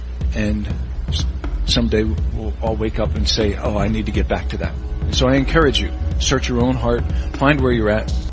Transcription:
0.21 ambient pad D#4, kick
0.33 sub bass D#1, ambient pad C#5
0.38 ambient pad G#4
0.46 sub bass C#2
0.51 ambient pad F#5
0.70 kick, mid tom
0.95 sub bass D#1
1.08 sub bass D#2, mid tom
1.19 kick, percussion blips
1.44 sub bass F#1, percussion blips
1.69 kick
1.82 sub bass C#2
2.07 sub bass D#2
2.18 kick
2.31 sub bass D#1
2.42 sub bass C#2
2.67 kick, mid tom
2.91 sub bass D#1
3.05 sub bass D#2, mid tom
3.16 kick
3.30 sub bass D#1
3.41 sub bass D#2, percussion blips
3.65 kick, percussion blips
3.79 sub bass F#1, mid tom
3.90 sub bass D#1
4.03 sub bass A#1
4.14 kick
4.28 sub bass D#1
4.39 sub bass C#2
4.64 kick, mid tom
4.88 sub bass D#1
5.02 sub bass D#2, mid tom
5.13 kick, percussion blips
5.37 sub bass F#1, percussion blips
5.62 kick
5.76 sub bass C#2
6.00 sub bass D#2
6.11 kick
6.25 sub bass D#1
6.36 sub bass C#2
6.60 kick, mid tom
6.85 sub bass D#1
6.98 sub bass D#2, mid tom, percussion blips
7.10 kick
7.23 sub bass D#1
7.34 percussion blips
7.59 sub bass D#2, kick, percussion blips
7.72 mid tom
8.08 kick, maracas
8.21 sub bass D#1, maracas

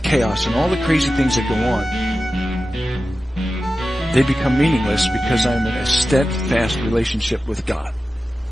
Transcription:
0.05 overdriven electric guitar F#2 F#3
0.26 harmonica A4, muted overdriven electric guitar stroke
0.46 overdriven electric guitar B2 B3, harmonica C#5
0.67 overdriven electric guitar E3 E4, harmonica E5
0.86 overdriven electric guitar C#3 C#4, harmonica C#5
1.08 harmonica F#5
1.28 overdriven electric guitar A2 A3, harmonica A5
1.49 overdriven electric guitar F#2 F#3, harmonica F#5
1.70 overdriven electric guitar F#2
1.92 overdriven electric guitar A2 A3
2.12 overdriven electric guitar F#2
2.33 overdriven electric guitar F#2 F#3
2.54 overdriven electric guitar F#2
2.73 overdriven electric guitar B2 B3
2.95 overdriven electric guitar F#2
3.36 overdriven electric guitar F#2 F#3
3.58 harmonica A4, muted overdriven electric guitar stroke
3.78 overdriven electric guitar B2 B3
3.83 harmonica C#5
3.99 overdriven electric guitar E3 E4, harmonica E5
4.21 overdriven electric guitar C#3 C#4, harmonica C#5
4.44 harmonica F#5
4.62 overdriven electric guitar A2 A3, harmonica A5
4.83 overdriven electric guitar F#2 F#3, harmonica F#5
5.02 overdriven electric guitar F#2
5.23 overdriven electric guitar A2 A3
5.44 overdriven electric guitar F#2
5.65 overdriven electric guitar B2 B3
6.06 overdriven electric guitar F#2 F#3
6.47 overdriven electric guitar E2 E3
6.67 overdriven electric guitar F#2 C#3 F#3 A#3 C#4

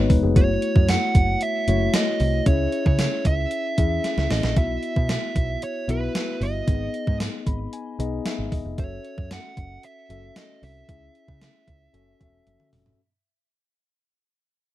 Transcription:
Already playing: tine electric piano G#3 B3 D#4 F#4 B4 C#5 D#5
0.09 picked electric bass E1, tine electric piano D#4 B4, kick, open hi-hat
0.23 picked electric bass F1, tine electric piano B3 G#4
0.35 picked electric bass F#1, tine electric piano A3 E4 F#4 C#5, lead electric guitar C#5, kick, closed hi-hat
0.62 closed hi-hat
0.76 picked electric bass F#2, kick
0.88 lead electric guitar F#5, snare, closed hi-hat, tambourine
1.15 picked electric bass F#1, kick, closed hi-hat
1.41 lead electric guitar E5, closed hi-hat
1.68 picked electric bass F#1, tine electric piano A3 E4 F#4 C#5, closed hi-hat
1.94 lead electric guitar D#5, snare, closed hi-hat, tambourine
2.20 picked electric bass C2, open hi-hat
2.46 picked electric bass C#2, tine electric piano C#4 E4 G#4 E5, lead electric guitar C#5, kick, closed hi-hat
2.72 closed hi-hat
2.86 picked electric bass C#3, lead electric guitar C#5, kick
2.99 snare, closed hi-hat, tambourine
3.25 picked electric bass C#2, lead electric guitar E5, kick, closed hi-hat
3.51 closed hi-hat
3.78 picked electric bass E2, tine electric piano C#4 E4 G#4 E5, kick, closed hi-hat
4.04 snare, closed hi-hat
4.18 picked electric bass C#2, snare
4.30 picked electric bass A1, lead electric guitar D#5, snare, open hi-hat
4.43 picked electric bass A#1, snare
4.56 picked electric bass B1, tine electric piano B3 E4 F#4 E5, lead electric guitar E5, kick, closed hi-hat
4.83 closed hi-hat
4.96 picked electric bass B2, kick
5.09 lead electric guitar E5, snare, closed hi-hat, tambourine
5.36 picked electric bass B1, kick, closed hi-hat
5.62 lead electric guitar C#5, closed hi-hat
5.88 picked electric bass B1, tine electric piano B3 E4 F#4 E5, lead electric guitar B4, closed hi-hat
6.15 snare, closed hi-hat, tambourine
6.41 picked electric bass G1, lead electric guitar D#5, open hi-hat
6.67 picked electric bass G#1, tine electric piano B3 D#4 G#4 D#5, kick, closed hi-hat
6.94 closed hi-hat
7.07 picked electric bass G#2, kick
7.20 snare, closed hi-hat, tambourine
7.47 picked electric bass G#1, tine electric piano B5, kick, closed hi-hat
7.73 tine electric piano G#5, closed hi-hat
7.99 picked electric bass B1, tine electric piano B3 D#4 G#4 D#5, closed hi-hat
8.26 tine electric piano E5, snare, closed hi-hat, tambourine
8.39 picked electric bass G#1
8.52 picked electric bass E1, tine electric piano D#5, kick, open hi-hat
8.65 picked electric bass F1
8.78 picked electric bass F#1, tine electric piano C#4 F#4 A4 E5, lead electric guitar C#5, kick, closed hi-hat
9.05 closed hi-hat
9.18 picked electric bass F#2, kick
9.31 lead electric guitar F#5, snare, closed hi-hat, tambourine
9.57 picked electric bass F#1, kick, closed hi-hat
9.83 lead electric guitar E5, closed hi-hat
10.09 picked electric bass F#1, tine electric piano C#4 F#4 A4 E5, closed hi-hat
10.36 lead electric guitar D#5, snare, closed hi-hat, tambourine
10.63 picked electric bass C2, lead electric guitar E5, open hi-hat
10.88 picked electric bass C#2, tine electric piano C#4 E4 G#4 E5, kick, closed hi-hat
11.15 closed hi-hat
11.28 picked electric bass C#3, kick
11.41 snare, closed hi-hat, tambourine
11.68 picked electric bass C#2, kick, closed hi-hat
11.93 picked electric bass F#1, tine electric piano C#4 F#4 A4 E5, closed hi-hat
12.20 picked electric bass E1, tine electric piano C#4 F#4 A4 E5, kick, closed hi-hat
12.46 picked electric bass F#1, closed hi-hat, high tom
12.60 mid tom
12.73 picked electric bass F1, mid tom, open hi-hat
12.86 floor tom

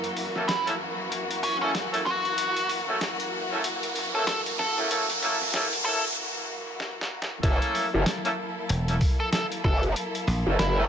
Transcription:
Already playing: string section F#2 E3 A#3 F#4, riser
0.04 closed hi-hat
0.17 open hi-hat
0.35 horn section A3 A#3 C#4 E4 A4, snare
0.48 lead electric guitar E4, snare, closed hi-hat
0.67 horn section A3 A#3 C#4 E4 A4, closed hi-hat
1.12 closed hi-hat
1.31 closed hi-hat
1.43 lead electric guitar C#4, open hi-hat
1.61 horn section A3 A#3 C#4 E4 A4, lead electric guitar C#4
1.75 snare, closed hi-hat
1.93 horn section A3 A#3 C#4 E4 A4, closed hi-hat
2.06 lead electric guitar F#4, snare
2.25 closed hi-hat
2.38 closed hi-hat
2.57 closed hi-hat
2.69 open hi-hat
2.88 horn section A3 A#3 C#4 E4 A4
3.01 snare, closed hi-hat
3.20 closed hi-hat
3.51 horn section A3 A#3 C#4 E4 A4
3.64 closed hi-hat
3.83 closed hi-hat
3.96 open hi-hat
4.14 horn section A3 A#3 C#4 E4 A4, lead electric guitar A4
4.27 lead electric guitar A4, snare, closed hi-hat
4.46 closed hi-hat
4.59 lead electric guitar A4, snare
4.77 horn section A3 A#3 C#4 E4 A4, closed hi-hat
4.90 horn section A3 A#3 C#4 E4 A4, closed hi-hat
5.10 closed hi-hat
5.22 horn section A3 A#3 C#4 E4 A4, open hi-hat
5.41 snare, closed hi-hat
5.43 closed hi-hat
5.45 closed hi-hat
5.47 closed hi-hat
5.49 closed hi-hat
5.50 closed hi-hat
5.52 horn section C#4, snare, closed hi-hat
5.54 horn section A3 A#3 E4 A4, closed hi-hat
5.73 closed hi-hat
5.85 horn section A3 A#3 C#4 E4 A4, lead electric guitar A4
6.05 closed hi-hat
6.07 closed hi-hat
6.13 closed hi-hat
6.80 snare
7.01 snare
7.22 snare
7.42 wobble bass F#1, string section F#3 A#3 E4 A4, horn section A3 A#3 C#4 E4 A4, kick, closed hi-hat
7.53 closed hi-hat
7.62 closed hi-hat
7.75 open hi-hat
7.94 wobble bass F#1, horn section A3 A#3 C#4 E4 A4
8.06 snare, closed hi-hat
8.25 horn section A3 A#3 C#4 E4 A4, closed hi-hat
8.69 slap bass E1, closed hi-hat
8.88 horn section A3 A#3 C#4 E4 A4, closed hi-hat
9.01 kick, open hi-hat
9.20 lead electric guitar A4
9.33 lead electric guitar A4, snare, closed hi-hat
9.52 closed hi-hat
9.64 wobble bass F#1, lead electric guitar A4, kick, snare
9.83 closed hi-hat
9.96 closed hi-hat
10.15 closed hi-hat
10.27 slap bass A#1, open hi-hat
10.46 wobble bass F#1, horn section A3 A#3 C#4 E4 A4
10.59 wobble bass F#1, lead electric guitar E4, snare, closed hi-hat
10.78 horn section A3 A#3 C#4 E4 A4

